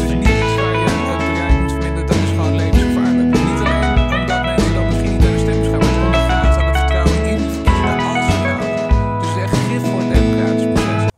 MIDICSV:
0, 0, Header, 1, 7, 480
1, 0, Start_track
1, 0, Key_signature, 3, "major"
1, 0, Tempo, 617920
1, 203, Time_signature, 4, 2, 24, 8
1, 8622, End_track
2, 0, Start_track
2, 0, Title_t, "Pedal steel guitar"
2, 0, Program_c, 0, 26
2, 204, Note_on_c, 0, 69, 72
2, 320, Note_off_c, 0, 69, 0
2, 325, Note_on_c, 0, 71, 81
2, 440, Note_off_c, 0, 71, 0
2, 452, Note_on_c, 0, 73, 78
2, 564, Note_off_c, 0, 73, 0
2, 578, Note_on_c, 0, 71, 89
2, 687, Note_off_c, 0, 71, 0
2, 701, Note_on_c, 0, 73, 65
2, 925, Note_off_c, 0, 73, 0
2, 937, Note_on_c, 0, 69, 93
2, 1862, Note_off_c, 0, 69, 0
2, 2843, Note_on_c, 0, 76, 99
2, 2960, Note_off_c, 0, 76, 0
2, 2972, Note_on_c, 0, 78, 89
2, 3083, Note_off_c, 0, 78, 0
2, 3086, Note_on_c, 0, 76, 93
2, 3191, Note_off_c, 0, 76, 0
2, 3201, Note_on_c, 0, 76, 93
2, 3318, Note_off_c, 0, 76, 0
2, 3341, Note_on_c, 0, 78, 95
2, 3448, Note_off_c, 0, 78, 0
2, 3451, Note_on_c, 0, 76, 85
2, 3564, Note_off_c, 0, 76, 0
2, 3583, Note_on_c, 0, 76, 86
2, 3806, Note_off_c, 0, 76, 0
2, 4768, Note_on_c, 0, 76, 105
2, 4882, Note_off_c, 0, 76, 0
2, 4889, Note_on_c, 0, 78, 92
2, 5003, Note_off_c, 0, 78, 0
2, 5011, Note_on_c, 0, 76, 83
2, 5120, Note_off_c, 0, 76, 0
2, 5129, Note_on_c, 0, 76, 85
2, 5242, Note_off_c, 0, 76, 0
2, 5246, Note_on_c, 0, 78, 96
2, 5361, Note_off_c, 0, 78, 0
2, 5366, Note_on_c, 0, 76, 84
2, 5474, Note_off_c, 0, 76, 0
2, 5484, Note_on_c, 0, 76, 104
2, 5717, Note_off_c, 0, 76, 0
2, 5965, Note_on_c, 0, 83, 94
2, 6081, Note_off_c, 0, 83, 0
2, 6087, Note_on_c, 0, 78, 85
2, 6202, Note_off_c, 0, 78, 0
2, 6205, Note_on_c, 0, 83, 79
2, 6321, Note_off_c, 0, 83, 0
2, 6333, Note_on_c, 0, 78, 86
2, 6436, Note_on_c, 0, 76, 84
2, 6446, Note_off_c, 0, 78, 0
2, 6557, Note_off_c, 0, 76, 0
2, 6562, Note_on_c, 0, 73, 93
2, 6670, Note_on_c, 0, 76, 79
2, 6680, Note_off_c, 0, 73, 0
2, 6908, Note_on_c, 0, 71, 93
2, 6910, Note_off_c, 0, 76, 0
2, 7849, Note_off_c, 0, 71, 0
2, 8622, End_track
3, 0, Start_track
3, 0, Title_t, "Pedal steel guitar"
3, 0, Program_c, 1, 26
3, 0, Note_on_c, 1, 59, 62
3, 0, Note_on_c, 1, 64, 56
3, 0, Note_on_c, 1, 68, 64
3, 186, Note_off_c, 1, 59, 0
3, 191, Note_off_c, 1, 64, 0
3, 195, Note_off_c, 1, 68, 0
3, 678, Note_on_c, 1, 59, 64
3, 691, Note_on_c, 1, 64, 70
3, 704, Note_on_c, 1, 69, 65
3, 872, Note_off_c, 1, 59, 0
3, 872, Note_on_c, 1, 61, 64
3, 2106, Note_off_c, 1, 61, 0
3, 2113, Note_off_c, 1, 64, 0
3, 2119, Note_off_c, 1, 69, 0
3, 2587, Note_on_c, 1, 64, 63
3, 2598, Note_on_c, 1, 68, 62
3, 2602, Note_on_c, 1, 69, 64
3, 2796, Note_off_c, 1, 69, 0
3, 2796, Note_on_c, 1, 71, 64
3, 4021, Note_off_c, 1, 64, 0
3, 4026, Note_off_c, 1, 68, 0
3, 4029, Note_off_c, 1, 71, 0
3, 4515, Note_on_c, 1, 64, 67
3, 4528, Note_on_c, 1, 69, 73
3, 4533, Note_on_c, 1, 71, 66
3, 4727, Note_off_c, 1, 71, 0
3, 4727, Note_on_c, 1, 73, 66
3, 5945, Note_off_c, 1, 64, 0
3, 5952, Note_off_c, 1, 69, 0
3, 5955, Note_off_c, 1, 73, 0
3, 5960, Note_on_c, 1, 64, 74
3, 5964, Note_on_c, 1, 69, 76
3, 5976, Note_on_c, 1, 73, 79
3, 6120, Note_off_c, 1, 69, 0
3, 6120, Note_on_c, 1, 68, 76
3, 6171, Note_off_c, 1, 73, 0
3, 6171, Note_on_c, 1, 71, 79
3, 7865, Note_off_c, 1, 64, 0
3, 7867, Note_off_c, 1, 68, 0
3, 7873, Note_off_c, 1, 71, 0
3, 8368, Note_on_c, 1, 64, 63
3, 8371, Note_on_c, 1, 68, 71
3, 8382, Note_on_c, 1, 71, 59
3, 8526, Note_off_c, 1, 68, 0
3, 8526, Note_on_c, 1, 69, 71
3, 8622, Note_off_c, 1, 64, 0
3, 8622, Note_off_c, 1, 69, 0
3, 8622, Note_off_c, 1, 71, 0
3, 8622, End_track
4, 0, Start_track
4, 0, Title_t, "Steel-string acoustic guitar"
4, 0, Program_c, 2, 25
4, 0, Note_on_c, 2, 52, 42
4, 0, Note_on_c, 2, 56, 45
4, 0, Note_on_c, 2, 59, 58
4, 0, Note_on_c, 2, 64, 56
4, 201, Note_off_c, 2, 52, 0
4, 203, Note_off_c, 2, 64, 0
4, 204, Note_off_c, 2, 59, 0
4, 207, Note_on_c, 2, 45, 83
4, 209, Note_off_c, 2, 56, 0
4, 211, Note_on_c, 2, 52, 81
4, 213, Note_on_c, 2, 57, 88
4, 213, Note_on_c, 2, 61, 76
4, 218, Note_on_c, 2, 64, 89
4, 676, Note_off_c, 2, 57, 0
4, 677, Note_off_c, 2, 52, 0
4, 680, Note_on_c, 2, 52, 60
4, 682, Note_off_c, 2, 61, 0
4, 685, Note_off_c, 2, 45, 0
4, 685, Note_on_c, 2, 57, 69
4, 692, Note_off_c, 2, 64, 0
4, 692, Note_on_c, 2, 61, 66
4, 695, Note_on_c, 2, 64, 66
4, 912, Note_off_c, 2, 64, 0
4, 917, Note_off_c, 2, 61, 0
4, 921, Note_on_c, 2, 64, 49
4, 922, Note_off_c, 2, 52, 0
4, 924, Note_off_c, 2, 57, 0
4, 926, Note_on_c, 2, 61, 45
4, 937, Note_on_c, 2, 57, 34
4, 1640, Note_off_c, 2, 57, 0
4, 1644, Note_on_c, 2, 52, 65
4, 1645, Note_off_c, 2, 61, 0
4, 1649, Note_on_c, 2, 57, 63
4, 1653, Note_off_c, 2, 64, 0
4, 1654, Note_on_c, 2, 61, 67
4, 1656, Note_on_c, 2, 64, 71
4, 1877, Note_off_c, 2, 64, 0
4, 1884, Note_off_c, 2, 52, 0
4, 1886, Note_off_c, 2, 57, 0
4, 1886, Note_off_c, 2, 61, 0
4, 1886, Note_on_c, 2, 64, 57
4, 1895, Note_on_c, 2, 61, 55
4, 1902, Note_on_c, 2, 57, 43
4, 2125, Note_off_c, 2, 64, 0
4, 2128, Note_on_c, 2, 40, 99
4, 2129, Note_off_c, 2, 61, 0
4, 2133, Note_off_c, 2, 57, 0
4, 2133, Note_on_c, 2, 47, 78
4, 2133, Note_on_c, 2, 52, 93
4, 2133, Note_on_c, 2, 59, 101
4, 2137, Note_on_c, 2, 56, 89
4, 2140, Note_on_c, 2, 64, 101
4, 2595, Note_off_c, 2, 56, 0
4, 2598, Note_off_c, 2, 52, 0
4, 2601, Note_on_c, 2, 52, 72
4, 2603, Note_off_c, 2, 59, 0
4, 2605, Note_off_c, 2, 40, 0
4, 2605, Note_on_c, 2, 56, 74
4, 2608, Note_off_c, 2, 47, 0
4, 2612, Note_off_c, 2, 64, 0
4, 2613, Note_on_c, 2, 59, 67
4, 2615, Note_on_c, 2, 64, 76
4, 2830, Note_off_c, 2, 64, 0
4, 2838, Note_off_c, 2, 56, 0
4, 2838, Note_off_c, 2, 59, 0
4, 2839, Note_on_c, 2, 64, 46
4, 2842, Note_off_c, 2, 52, 0
4, 2847, Note_on_c, 2, 59, 43
4, 2848, Note_on_c, 2, 56, 44
4, 2854, Note_on_c, 2, 52, 39
4, 3551, Note_off_c, 2, 56, 0
4, 3552, Note_off_c, 2, 52, 0
4, 3555, Note_off_c, 2, 59, 0
4, 3555, Note_on_c, 2, 52, 64
4, 3560, Note_on_c, 2, 56, 60
4, 3565, Note_on_c, 2, 59, 60
4, 3566, Note_off_c, 2, 64, 0
4, 3570, Note_on_c, 2, 64, 61
4, 3799, Note_off_c, 2, 52, 0
4, 3799, Note_off_c, 2, 64, 0
4, 3802, Note_off_c, 2, 56, 0
4, 3804, Note_off_c, 2, 59, 0
4, 3808, Note_on_c, 2, 64, 53
4, 3814, Note_on_c, 2, 59, 47
4, 3818, Note_on_c, 2, 56, 46
4, 3823, Note_on_c, 2, 52, 41
4, 4042, Note_off_c, 2, 52, 0
4, 4046, Note_off_c, 2, 64, 0
4, 4047, Note_on_c, 2, 45, 83
4, 4049, Note_off_c, 2, 59, 0
4, 4051, Note_off_c, 2, 56, 0
4, 4051, Note_on_c, 2, 52, 104
4, 4054, Note_on_c, 2, 57, 102
4, 4055, Note_on_c, 2, 64, 108
4, 4057, Note_on_c, 2, 61, 105
4, 4520, Note_off_c, 2, 52, 0
4, 4521, Note_off_c, 2, 57, 0
4, 4523, Note_on_c, 2, 52, 62
4, 4526, Note_off_c, 2, 45, 0
4, 4526, Note_off_c, 2, 61, 0
4, 4530, Note_on_c, 2, 57, 66
4, 4535, Note_on_c, 2, 61, 80
4, 4540, Note_off_c, 2, 64, 0
4, 4543, Note_on_c, 2, 64, 84
4, 4751, Note_off_c, 2, 64, 0
4, 4760, Note_on_c, 2, 64, 49
4, 4761, Note_off_c, 2, 61, 0
4, 4764, Note_off_c, 2, 52, 0
4, 4767, Note_off_c, 2, 57, 0
4, 4770, Note_on_c, 2, 61, 46
4, 4777, Note_on_c, 2, 57, 36
4, 5478, Note_off_c, 2, 57, 0
4, 5483, Note_on_c, 2, 52, 56
4, 5484, Note_off_c, 2, 61, 0
4, 5487, Note_on_c, 2, 57, 59
4, 5493, Note_on_c, 2, 61, 54
4, 5497, Note_off_c, 2, 64, 0
4, 5500, Note_on_c, 2, 64, 54
4, 5704, Note_off_c, 2, 64, 0
4, 5713, Note_off_c, 2, 61, 0
4, 5713, Note_on_c, 2, 64, 52
4, 5722, Note_on_c, 2, 61, 47
4, 5723, Note_off_c, 2, 52, 0
4, 5726, Note_off_c, 2, 57, 0
4, 5734, Note_on_c, 2, 57, 41
4, 5949, Note_on_c, 2, 40, 79
4, 5953, Note_on_c, 2, 47, 88
4, 5955, Note_off_c, 2, 64, 0
4, 5956, Note_on_c, 2, 52, 84
4, 5957, Note_off_c, 2, 61, 0
4, 5960, Note_off_c, 2, 57, 0
4, 5960, Note_on_c, 2, 59, 87
4, 5963, Note_on_c, 2, 56, 85
4, 5965, Note_on_c, 2, 64, 80
4, 6431, Note_off_c, 2, 56, 0
4, 6434, Note_off_c, 2, 52, 0
4, 6437, Note_off_c, 2, 40, 0
4, 6437, Note_on_c, 2, 52, 57
4, 6439, Note_off_c, 2, 47, 0
4, 6440, Note_on_c, 2, 56, 68
4, 6442, Note_off_c, 2, 59, 0
4, 6445, Note_on_c, 2, 59, 67
4, 6448, Note_off_c, 2, 64, 0
4, 6451, Note_on_c, 2, 64, 66
4, 6669, Note_off_c, 2, 64, 0
4, 6678, Note_on_c, 2, 64, 52
4, 6681, Note_off_c, 2, 52, 0
4, 6681, Note_off_c, 2, 59, 0
4, 6683, Note_off_c, 2, 56, 0
4, 6691, Note_on_c, 2, 56, 47
4, 6691, Note_on_c, 2, 59, 48
4, 6698, Note_on_c, 2, 52, 39
4, 7391, Note_off_c, 2, 52, 0
4, 7400, Note_off_c, 2, 56, 0
4, 7401, Note_on_c, 2, 52, 57
4, 7402, Note_off_c, 2, 64, 0
4, 7403, Note_off_c, 2, 59, 0
4, 7409, Note_on_c, 2, 56, 59
4, 7412, Note_on_c, 2, 59, 66
4, 7415, Note_on_c, 2, 64, 64
4, 7632, Note_off_c, 2, 64, 0
4, 7638, Note_off_c, 2, 59, 0
4, 7641, Note_on_c, 2, 64, 60
4, 7643, Note_off_c, 2, 52, 0
4, 7647, Note_off_c, 2, 56, 0
4, 7648, Note_on_c, 2, 59, 52
4, 7656, Note_on_c, 2, 56, 55
4, 7659, Note_on_c, 2, 52, 48
4, 7876, Note_off_c, 2, 52, 0
4, 7879, Note_on_c, 2, 45, 90
4, 7881, Note_off_c, 2, 64, 0
4, 7882, Note_off_c, 2, 59, 0
4, 7885, Note_off_c, 2, 56, 0
4, 7886, Note_on_c, 2, 52, 88
4, 7888, Note_on_c, 2, 57, 88
4, 7890, Note_on_c, 2, 64, 106
4, 7892, Note_on_c, 2, 59, 104
4, 8352, Note_off_c, 2, 52, 0
4, 8362, Note_on_c, 2, 52, 63
4, 8363, Note_off_c, 2, 45, 0
4, 8366, Note_off_c, 2, 59, 0
4, 8369, Note_off_c, 2, 64, 0
4, 8376, Note_on_c, 2, 59, 76
4, 8379, Note_on_c, 2, 64, 72
4, 8399, Note_off_c, 2, 57, 0
4, 8601, Note_off_c, 2, 64, 0
4, 8605, Note_off_c, 2, 52, 0
4, 8605, Note_off_c, 2, 59, 0
4, 8622, End_track
5, 0, Start_track
5, 0, Title_t, "Upright bass"
5, 0, Program_c, 3, 32
5, 0, Note_on_c, 3, 35, 74
5, 134, Note_off_c, 3, 35, 0
5, 193, Note_on_c, 3, 33, 84
5, 663, Note_off_c, 3, 33, 0
5, 687, Note_on_c, 3, 40, 80
5, 1151, Note_off_c, 3, 40, 0
5, 1159, Note_on_c, 3, 37, 83
5, 1627, Note_off_c, 3, 37, 0
5, 1645, Note_on_c, 3, 42, 92
5, 2110, Note_off_c, 3, 42, 0
5, 2122, Note_on_c, 3, 40, 91
5, 2588, Note_off_c, 3, 40, 0
5, 2601, Note_on_c, 3, 37, 90
5, 3068, Note_off_c, 3, 37, 0
5, 3077, Note_on_c, 3, 35, 67
5, 3546, Note_off_c, 3, 35, 0
5, 3566, Note_on_c, 3, 32, 94
5, 4030, Note_off_c, 3, 32, 0
5, 4040, Note_on_c, 3, 33, 86
5, 4508, Note_off_c, 3, 33, 0
5, 4518, Note_on_c, 3, 35, 96
5, 4987, Note_off_c, 3, 35, 0
5, 4997, Note_on_c, 3, 37, 81
5, 5466, Note_off_c, 3, 37, 0
5, 5476, Note_on_c, 3, 38, 82
5, 5946, Note_off_c, 3, 38, 0
5, 5958, Note_on_c, 3, 40, 88
5, 6184, Note_off_c, 3, 40, 0
5, 6429, Note_on_c, 3, 42, 91
5, 6660, Note_off_c, 3, 42, 0
5, 6921, Note_on_c, 3, 44, 74
5, 7389, Note_off_c, 3, 44, 0
5, 7394, Note_on_c, 3, 47, 89
5, 7866, Note_off_c, 3, 47, 0
5, 7883, Note_on_c, 3, 45, 87
5, 8351, Note_off_c, 3, 45, 0
5, 8361, Note_on_c, 3, 44, 90
5, 8622, Note_off_c, 3, 44, 0
5, 8622, End_track
6, 0, Start_track
6, 0, Title_t, "Muted upright bass strokes"
6, 6198, Note_on_c, 9, 29, 39
6, 6276, Note_off_c, 9, 29, 0
6, 6680, Note_on_c, 9, 29, 35
6, 6758, Note_off_c, 9, 29, 0
6, 8622, End_track
7, 0, Start_track
7, 0, Title_t, "Drums"
7, 193, Note_on_c, 9, 38, 31
7, 193, Note_on_c, 9, 49, 87
7, 197, Note_on_c, 9, 36, 104
7, 271, Note_off_c, 9, 38, 0
7, 271, Note_off_c, 9, 49, 0
7, 275, Note_off_c, 9, 36, 0
7, 437, Note_on_c, 9, 38, 33
7, 515, Note_off_c, 9, 38, 0
7, 675, Note_on_c, 9, 38, 106
7, 675, Note_on_c, 9, 44, 70
7, 753, Note_off_c, 9, 38, 0
7, 753, Note_off_c, 9, 44, 0
7, 922, Note_on_c, 9, 38, 33
7, 1000, Note_off_c, 9, 38, 0
7, 1041, Note_on_c, 9, 38, 35
7, 1118, Note_off_c, 9, 38, 0
7, 1161, Note_on_c, 9, 36, 89
7, 1161, Note_on_c, 9, 38, 31
7, 1238, Note_off_c, 9, 38, 0
7, 1239, Note_off_c, 9, 36, 0
7, 1399, Note_on_c, 9, 38, 33
7, 1477, Note_off_c, 9, 38, 0
7, 1639, Note_on_c, 9, 38, 108
7, 1639, Note_on_c, 9, 44, 82
7, 1717, Note_off_c, 9, 38, 0
7, 1717, Note_off_c, 9, 44, 0
7, 1884, Note_on_c, 9, 38, 29
7, 1962, Note_off_c, 9, 38, 0
7, 2001, Note_on_c, 9, 38, 32
7, 2079, Note_off_c, 9, 38, 0
7, 2121, Note_on_c, 9, 36, 102
7, 2121, Note_on_c, 9, 38, 34
7, 2199, Note_off_c, 9, 36, 0
7, 2199, Note_off_c, 9, 38, 0
7, 2362, Note_on_c, 9, 38, 31
7, 2440, Note_off_c, 9, 38, 0
7, 2597, Note_on_c, 9, 38, 110
7, 2597, Note_on_c, 9, 44, 78
7, 2675, Note_off_c, 9, 38, 0
7, 2675, Note_off_c, 9, 44, 0
7, 2836, Note_on_c, 9, 38, 34
7, 2914, Note_off_c, 9, 38, 0
7, 2962, Note_on_c, 9, 38, 31
7, 3040, Note_off_c, 9, 38, 0
7, 3080, Note_on_c, 9, 38, 33
7, 3081, Note_on_c, 9, 36, 95
7, 3158, Note_off_c, 9, 36, 0
7, 3158, Note_off_c, 9, 38, 0
7, 3323, Note_on_c, 9, 38, 35
7, 3400, Note_off_c, 9, 38, 0
7, 3557, Note_on_c, 9, 38, 119
7, 3557, Note_on_c, 9, 44, 85
7, 3635, Note_off_c, 9, 38, 0
7, 3635, Note_off_c, 9, 44, 0
7, 3803, Note_on_c, 9, 38, 33
7, 3881, Note_off_c, 9, 38, 0
7, 3921, Note_on_c, 9, 38, 36
7, 3999, Note_off_c, 9, 38, 0
7, 4040, Note_on_c, 9, 36, 108
7, 4041, Note_on_c, 9, 38, 31
7, 4118, Note_off_c, 9, 36, 0
7, 4118, Note_off_c, 9, 38, 0
7, 4284, Note_on_c, 9, 38, 32
7, 4362, Note_off_c, 9, 38, 0
7, 4522, Note_on_c, 9, 38, 111
7, 4522, Note_on_c, 9, 44, 81
7, 4600, Note_off_c, 9, 38, 0
7, 4600, Note_off_c, 9, 44, 0
7, 4766, Note_on_c, 9, 38, 38
7, 4843, Note_off_c, 9, 38, 0
7, 4886, Note_on_c, 9, 38, 33
7, 4963, Note_off_c, 9, 38, 0
7, 5001, Note_on_c, 9, 36, 93
7, 5003, Note_on_c, 9, 38, 31
7, 5079, Note_off_c, 9, 36, 0
7, 5081, Note_off_c, 9, 38, 0
7, 5245, Note_on_c, 9, 38, 36
7, 5323, Note_off_c, 9, 38, 0
7, 5483, Note_on_c, 9, 38, 100
7, 5483, Note_on_c, 9, 44, 83
7, 5561, Note_off_c, 9, 38, 0
7, 5561, Note_off_c, 9, 44, 0
7, 5728, Note_on_c, 9, 38, 31
7, 5806, Note_off_c, 9, 38, 0
7, 5844, Note_on_c, 9, 38, 34
7, 5922, Note_off_c, 9, 38, 0
7, 5960, Note_on_c, 9, 36, 104
7, 5963, Note_on_c, 9, 38, 31
7, 6038, Note_off_c, 9, 36, 0
7, 6040, Note_off_c, 9, 38, 0
7, 6205, Note_on_c, 9, 38, 31
7, 6283, Note_off_c, 9, 38, 0
7, 6443, Note_on_c, 9, 38, 98
7, 6443, Note_on_c, 9, 44, 77
7, 6521, Note_off_c, 9, 38, 0
7, 6521, Note_off_c, 9, 44, 0
7, 6683, Note_on_c, 9, 38, 31
7, 6761, Note_off_c, 9, 38, 0
7, 6805, Note_on_c, 9, 38, 34
7, 6883, Note_off_c, 9, 38, 0
7, 6920, Note_on_c, 9, 36, 91
7, 6924, Note_on_c, 9, 38, 32
7, 6998, Note_off_c, 9, 36, 0
7, 7002, Note_off_c, 9, 38, 0
7, 7164, Note_on_c, 9, 38, 34
7, 7242, Note_off_c, 9, 38, 0
7, 7404, Note_on_c, 9, 38, 110
7, 7404, Note_on_c, 9, 44, 90
7, 7481, Note_off_c, 9, 38, 0
7, 7481, Note_off_c, 9, 44, 0
7, 7642, Note_on_c, 9, 38, 36
7, 7720, Note_off_c, 9, 38, 0
7, 7763, Note_on_c, 9, 38, 31
7, 7840, Note_off_c, 9, 38, 0
7, 7880, Note_on_c, 9, 36, 104
7, 7881, Note_on_c, 9, 38, 33
7, 7957, Note_off_c, 9, 36, 0
7, 7958, Note_off_c, 9, 38, 0
7, 8123, Note_on_c, 9, 38, 31
7, 8200, Note_off_c, 9, 38, 0
7, 8355, Note_on_c, 9, 38, 106
7, 8355, Note_on_c, 9, 44, 84
7, 8433, Note_off_c, 9, 38, 0
7, 8433, Note_off_c, 9, 44, 0
7, 8598, Note_on_c, 9, 38, 32
7, 8622, Note_off_c, 9, 38, 0
7, 8622, End_track
0, 0, End_of_file